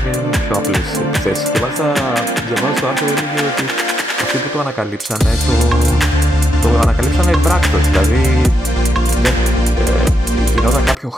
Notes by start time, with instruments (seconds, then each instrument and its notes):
Already playing: string section F3 C4 A4 D5, synth pluck A3 C4 D4 F4 C5, soft synth lead D5, riser
0.03 supersaw synth D3 D4 C5 F5 A5
0.13 supersaw synth D3 D4 C5 F5 A5, closed hi-hat
0.24 soft synth lead D5
0.32 supersaw synth D3 D4 C5 F5 A5, synth pluck A3 C4 D4 F4 A4, kick, clap, closed hi-hat
0.54 soft synth lead D5, closed hi-hat
0.64 supersaw synth D3 D4 C5 F5 A5, closed hi-hat
0.75 kick, clap, closed hi-hat
0.85 supersaw synth D3 D4 C5 F5 G5, soft synth lead A4
0.93 synth pluck A3 C4 D4 F4 C5, closed hi-hat
1.05 supersaw synth D3 D4 C5 F5 A5
1.15 supersaw synth D3 D4 C5 F5 G5, soft synth lead D5, kick, clap, closed hi-hat
1.25 supersaw synth D3 D4 C5 F5 A5
1.35 closed hi-hat
1.46 supersaw synth D3 D4 C5 F5 A5, closed hi-hat
1.56 kick, clap, closed hi-hat
1.66 supersaw synth D3 D4 C5 F5 A5
1.76 supersaw synth D3 D4 C5 F5 A5, closed hi-hat
1.94 string section F3 A#3 G4, synth pluck G3 C4 D4 F4 A#4, supersaw synth A#3 F4 C5 D5 G5, soft synth lead F5, kick, clap, closed hi-hat
2.17 clap, closed hi-hat
2.27 supersaw synth A#3 F4 C5 D5 G5, soft synth lead F5, closed hi-hat
2.37 kick, clap, closed hi-hat
2.47 supersaw synth A#3 F4 C5 D5 F5
2.55 synth pluck G3 C4 D4 F4, soft synth lead A5, clap, closed hi-hat
2.59 synth pluck C5
2.67 supersaw synth A#3 F4 C5 D5 G5
2.77 supersaw synth A#3 F4 C5 D5 F5, kick, clap, closed hi-hat
2.88 supersaw synth A#3 F4 C5 D5 G5, soft synth lead G5
2.98 clap, closed hi-hat
3.08 supersaw synth A#3 F4 C5 D5 G5, closed hi-hat
3.18 soft synth lead F5, kick, clap, closed hi-hat
3.28 supersaw synth A#3 F4 C5 D5 G5
3.38 supersaw synth A#3 F4 C5 D5 G5, clap, closed hi-hat
3.49 soft synth lead F5
3.56 synth pluck G3 C4 D4 F4, supersaw synth A#3 F4 C5 D5 G5, kick, clap, closed hi-hat
3.60 synth pluck A#4
3.69 clap
3.79 soft synth lead F5, clap, closed hi-hat
3.89 supersaw synth A#3 F4 C5 D5 G5, clap, closed hi-hat
3.99 kick, clap, closed hi-hat
4.09 supersaw synth A#3 F4 C5 D5 F5, soft synth lead D5, clap
4.17 synth pluck G3 C4 D4 F4 C5, clap, closed hi-hat
4.29 supersaw synth A#3 F4 C5 D5 G5, clap
5.00 closed hi-hat
5.05 closed hi-hat
5.11 closed hi-hat
5.15 closed hi-hat
5.20 sub bass D2, string section D3 A3 C4 F4, supersaw synth D3 D4 C5 F5 A5, kick, closed hi-hat, crash
5.41 closed hi-hat
5.51 sub bass D2, supersaw synth D3 D4 C5 F5 A5
5.61 closed hi-hat
5.71 sub bass D2, supersaw synth D3 D4 C5 F5 G5, high woodblock
5.81 closed hi-hat
5.85 closed hi-hat
5.88 sub bass D2, supersaw synth D3 D4 C5 F5 A5, closed hi-hat
6.02 sub bass D2, supersaw synth D3 D4 C5 F5 G5, clap, closed hi-hat
6.12 sub bass D2, supersaw synth D3 D4 C5 F5 A5
6.22 closed hi-hat
6.32 sub bass D2, supersaw synth D3 D4 C5 F5 A5
6.42 closed hi-hat
6.53 sub bass D2, supersaw synth D3 D4 C5 F5 A5
6.63 sub bass D2, supersaw synth D3 D4 C5 F5 A5, closed hi-hat
6.83 sub bass D2, supersaw synth D3 D4 C5 F5 A5, kick, closed hi-hat
7.03 closed hi-hat
7.13 sub bass D2, supersaw synth D3 D4 C5 F5 A5
7.23 closed hi-hat
7.33 sub bass D2, supersaw synth D3 D4 C5 F5 G5, high woodblock
7.44 closed hi-hat
7.47 closed hi-hat
7.50 sub bass D2, supersaw synth D3 D4 C5 F5 A5, closed hi-hat
7.64 sub bass D2, supersaw synth D3 D4 C5 F5 G5, clap, closed hi-hat
7.74 sub bass D2, supersaw synth D3 D4 C5 F5 A5
7.84 closed hi-hat
7.94 sub bass D2, supersaw synth D3 D4 C5 F5 A5, clap
8.04 closed hi-hat
8.15 sub bass D2, supersaw synth D3 D4 C5 F5 A5
8.24 sub bass D2, supersaw synth D3 D4 C5 F5 A5, closed hi-hat
8.45 sub bass A#1, string section G3 A#3, supersaw synth A#3 F4 C5 D5 G5, kick, closed hi-hat
8.65 closed hi-hat
8.75 sub bass A#1, supersaw synth A#3 F4 C5 D5 G5
8.85 closed hi-hat
8.96 sub bass A#1, supersaw synth A#3 F4 C5 D5 F5, high woodblock
9.06 closed hi-hat
9.09 closed hi-hat
9.12 sub bass A#1, supersaw synth A#3 F4 C5 D5 G5, closed hi-hat
9.26 sub bass A#1, supersaw synth A#3 F4 C5 D5 F5, clap, closed hi-hat
9.36 sub bass A#1, supersaw synth A#3 F4 C5 D5 G5
9.46 closed hi-hat
9.56 sub bass A#1, supersaw synth A#3 F4 C5 D5 G5
9.66 closed hi-hat
9.77 sub bass A#1, supersaw synth A#3 F4 C5 D5 G5
9.86 sub bass A#1, supersaw synth A#3 F4 C5 D5 G5, closed hi-hat
10.07 sub bass A#1, supersaw synth A#3 F4 C5 D5 G5, kick, closed hi-hat
10.27 closed hi-hat
10.37 sub bass A#1, supersaw synth A#3 F4 C5 D5 G5
10.47 closed hi-hat
10.58 sub bass A#1, supersaw synth A#3 F4 C5 D5 F5, high woodblock
10.68 closed hi-hat
10.71 closed hi-hat
10.75 sub bass A#1, supersaw synth A#3 F4 C5 D5 G5, closed hi-hat
10.88 sub bass A#1, supersaw synth A#3 F4 C5 D5 F5, clap, closed hi-hat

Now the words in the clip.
και πιο απλές επιθέσεις. Και μάλιστα διαβάζω το άρθρο έλεγε ότι αυτοί που το ανακαλύψανε, το, το ανακαλύψανε μπράκτος. Δηλαδή δεν, ε, γινόταν κάποιο